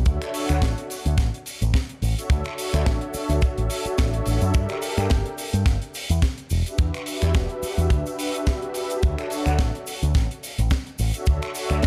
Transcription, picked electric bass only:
0.06 0.17 D2 medium
0.50 0.59 D2 loud
0.62 0.73 A1 medium
1.06 1.15 D2 medium
1.18 1.29 A1 loud
1.62 1.71 A1 medium
2.02 2.13 A1 medium
2.30 2.41 D2 loud
2.74 2.83 D2 loud
2.86 2.98 A1 loud
3.14 muted picked electric bass stroke soft
3.29 3.39 D2 medium
3.58 3.67 A1 medium
3.85 muted picked electric bass stroke soft
3.99 4.20 A1 medium
4.26 4.38 A1 medium
4.42 4.51 F#2 loud
4.55 4.66 G2 loud
4.98 5.07 G2 loud
5.11 5.22 G1 medium
5.54 5.63 G2 medium
5.66 5.77 G1 loud
6.10 6.19 E2 medium
6.51 6.62 E1 medium
6.78 6.90 E2 loud
7.22 7.31 E2 loud
7.35 7.46 E1 loud
7.63 muted picked electric bass stroke soft
7.78 7.87 E2 medium
7.90 8.02 D2 medium
9.03 9.14 D2 medium
9.46 9.56 D2 loud
9.59 9.70 A1 loud
10.03 10.12 D2 medium
10.15 10.26 A1 loud
10.59 10.68 A1 medium
10.99 11.10 A1 medium
11.27 11.38 D2 medium
11.71 11.80 D2 loud

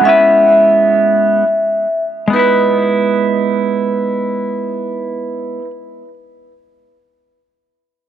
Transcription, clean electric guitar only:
0.01 1.43 G#3 medium
0.01 1.44 B3 medium
0.05 1.45 C#4 medium
0.05 1.46 E4 medium
0.05 1.47 B4 loud
2.28 5.59 G#3 medium
2.28 5.61 B3 medium
2.33 5.64 D#4 medium
2.33 5.67 E4 medium
2.39 5.70 B4 loud

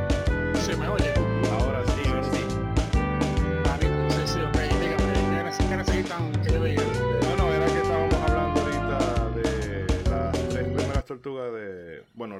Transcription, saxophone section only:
0.00 0.23 D4 medium
0.00 0.23 F#4 medium
0.00 0.24 B4 medium
0.00 0.10 D5 loud
0.12 0.26 D5 medium
0.27 1.12 D4 medium
0.27 1.12 G#4 medium
0.27 0.55 B4 loud
0.56 0.72 A4 medium
0.73 1.00 B4 medium
1.00 1.16 D5 loud
1.16 2.01 E4 medium
1.16 2.01 G4 medium
1.16 1.61 C5 medium
1.61 1.89 B4 medium
1.89 2.05 A4 medium
2.05 2.90 C4 medium
2.05 2.90 E4 medium
2.05 2.73 G4 medium
2.94 3.66 B3 medium
2.94 3.38 D4 medium
2.94 3.20 G4 medium
3.22 3.37 G4 medium
3.39 3.71 D4 medium
3.39 3.71 G4 medium
3.39 3.70 B4 loud
3.83 4.68 C4 medium
3.83 4.53 F#4 medium
3.83 4.25 A4 loud
4.27 4.53 A4 loud
4.54 4.71 F#4 medium
4.71 6.01 B3 medium
4.71 6.01 D4 medium
4.71 6.05 G4 medium
6.77 6.93 A4 medium
6.94 7.24 B4 medium
7.24 8.09 B3 medium
7.24 8.09 D4 medium
7.24 8.11 G4 medium
8.12 9.42 G#3 medium
8.12 9.42 D4 medium
8.12 9.46 F4 medium

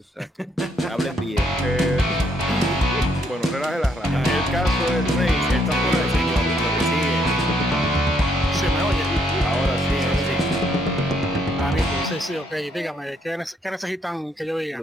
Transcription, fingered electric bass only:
1.38 1.57 F#1 medium
1.58 1.77 F#1 medium
1.80 1.98 F#1 medium
2.00 2.19 A1 medium
2.20 2.39 F#1 medium
2.40 2.79 F#1 medium
2.81 3.01 B1 medium
3.02 3.21 F#1 medium
4.05 4.24 F#1 medium
4.25 4.45 F#1 medium
4.46 4.65 F#1 medium
4.67 4.86 B1 loud
4.87 5.07 B1 medium
5.07 5.27 B1 medium
5.29 5.49 D2 loud
5.50 5.70 B1 medium
5.71 6.11 B1 medium
6.15 6.35 E2 medium
6.36 6.56 E2 medium
6.59 6.79 A1 medium
6.81 7.22 E2 medium
7.25 7.68 B1 medium
7.71 8.16 D2 medium
8.20 11.69 F#1 loud
11.79 11.99 F#1 loud

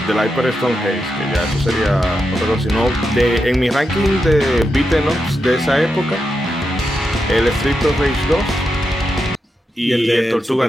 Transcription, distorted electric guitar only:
0.00 0.50 E2 medium
0.51 0.67 C#2 medium
0.68 1.01 G#2 loud
1.03 1.33 C#2 loud
1.34 1.51 C#2 loud
1.52 1.66 C#2 medium
1.71 1.86 D#2 loud
1.87 2.00 C#2 medium
2.04 2.37 F#2 loud
2.38 2.53 E2 loud
2.54 2.68 C#2 medium
2.71 2.88 F#2 loud
2.88 3.21 C#2 loud
3.22 3.38 B2 loud
3.90 4.06 F#2 loud
4.07 4.22 C#2 loud
4.24 4.38 C#2 medium
4.40 4.57 D#2 loud
4.58 4.72 C#2 medium
4.75 5.09 F#2 loud
5.09 5.26 E2 loud
5.27 5.40 C#2 medium
5.44 5.77 E2 loud
5.77 6.11 D#2 loud
6.12 6.45 C#2 loud
6.46 6.62 E2 loud
6.62 6.78 F#2 loud
6.79 6.96 C#2 loud
6.79 6.96 G#2 medium
6.79 6.96 C#3 loud
6.97 7.13 C#2 medium
6.97 7.13 G#2 medium
6.97 7.13 C#3 loud
7.14 7.31 C#2 loud
7.14 7.31 G#2 loud
7.14 7.30 C#3 loud
7.32 7.47 C#2 medium
7.32 7.48 G#2 medium
7.32 7.48 C#3 medium
7.49 7.65 C#2 medium
7.49 7.64 G#2 loud
7.49 7.64 C#3 medium
7.65 7.80 C#2 medium
7.65 7.80 G#2 loud
7.65 7.81 C#3 medium
7.81 7.98 C#2 loud
7.81 7.98 G#2 loud
7.81 7.98 C#3 loud
7.99 8.15 C#2 medium
7.99 8.15 G#2 medium
7.99 8.15 C#3 medium
8.16 8.32 F#2 medium
8.16 8.32 C#3 loud
8.16 8.32 F#3 loud
8.33 8.49 F#2 medium
8.33 8.49 C#3 medium
8.33 8.49 F#3 medium
8.50 8.66 F#2 loud
8.50 8.66 C#3 loud
8.50 8.65 F#3 loud
8.67 8.83 F#2 medium
8.67 8.84 C#3 medium
8.67 8.84 F#3 loud
8.85 9.01 F#2 medium
8.85 9.00 C#3 loud
8.85 9.00 F#3 loud
9.01 9.16 F#2 medium
9.01 9.17 C#3 medium
9.01 9.18 F#3 loud
9.18 9.34 F#2 loud
9.18 9.34 C#3 loud
9.18 9.34 F#3 loud

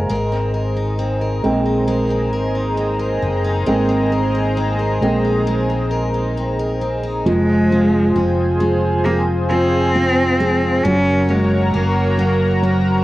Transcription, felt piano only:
0.00 0.12 G#3 medium
0.00 0.12 D#5 medium
0.00 0.12 F5 medium
0.00 0.12 F#5 medium
0.00 0.12 G#5 medium
0.00 0.12 A#5 medium
1.43 2.03 G#3 medium
1.43 2.04 A#3 soft
1.43 2.04 C4 medium
3.67 4.08 G#3 medium
3.67 4.09 A#3 soft
3.67 4.98 C4 medium
5.02 5.43 G#3 soft
5.02 5.43 A#3 soft
5.02 5.43 C4 soft
7.26 7.70 F3 medium
7.72 8.14 F3 medium
8.16 8.59 F3 medium
8.61 9.04 F3 medium
9.06 9.50 F3 medium
9.51 9.94 F3 medium
9.96 10.39 F3 medium
10.40 10.84 F3 medium
10.85 11.28 F#3 medium
11.30 11.73 F#3 medium
11.75 12.17 F#3 medium
12.18 12.61 F#3 medium
12.62 13.04 F#3 medium

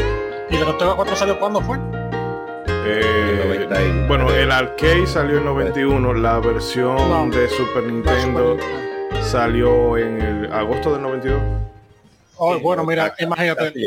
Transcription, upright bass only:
0.00 0.12 G#1 loud
0.50 0.72 D#2 loud
0.85 1.32 D#2 medium
1.59 2.29 A#1 loud
2.66 2.89 F2 medium
3.01 3.49 F2 medium
3.75 4.44 C2 loud
4.82 5.04 C#2 loud
5.16 5.64 C#2 medium
5.89 6.59 G#1 loud
6.98 7.20 D#2 loud
7.32 7.79 D#2 medium
8.04 8.74 D#2 loud
9.11 9.34 G#1 medium
9.47 9.94 G#1 medium
10.20 10.90 D#2 loud
11.28 11.60 G#1 loud

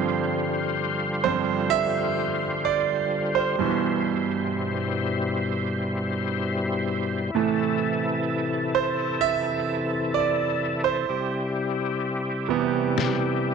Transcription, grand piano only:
0.00 1.21 G2 medium
0.00 1.21 F3 medium
0.00 1.22 C4 medium
1.24 1.68 G2 medium
1.24 1.68 F3 soft
1.24 1.68 C4 medium
1.24 1.73 C5 medium
1.70 2.68 E5 loud
2.65 3.38 D5 medium
3.35 5.19 C5 medium
3.59 7.30 G2 medium
3.59 7.31 B2 medium
3.59 7.31 E3 medium
7.35 8.71 A2 medium
7.35 8.72 E3 medium
7.35 8.72 A3 medium
8.75 8.85 C5 medium
9.21 10.18 E5 loud
10.14 10.87 D5 medium
10.84 12.69 C5 medium
12.49 13.54 C3 medium
12.49 13.54 E3 soft
12.49 13.54 B3 medium

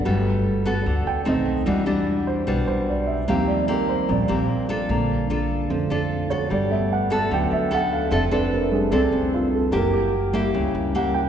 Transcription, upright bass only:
0.06 0.82 G1 medium
0.86 1.05 D2 medium
1.07 1.25 D2 medium
1.27 1.64 B1 medium
1.68 2.44 E2 medium
2.48 2.66 B1 medium
2.68 3.24 B1 medium
3.28 4.05 D#2 medium
4.09 4.28 A#1 medium
4.29 4.86 A#1 medium
4.89 5.66 A#1 medium
5.70 5.89 F2 medium
5.90 6.47 F2 medium
6.51 7.28 G1 medium
7.31 7.50 D2 medium
7.51 8.08 D2 medium
8.11 8.88 F1 loud
8.91 9.11 C2 medium
9.12 9.69 C2 medium
9.73 10.50 F#1 medium
10.54 10.73 C#2 medium
10.75 11.28 C#2 medium

